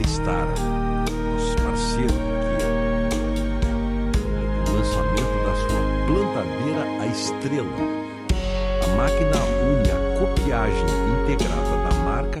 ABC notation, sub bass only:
X:1
M:4/4
L:1/16
Q:1/4=58
K:Gblyd
V:1 name="Sub bass" clef=bass
E,,,6 E,,,4 E,,,2 =G,,,2 G,,,2 | A,,,3 G,,,3 A,,,2 z8 | G,,,6 G,,,2 G,,,6 G,,,2 |]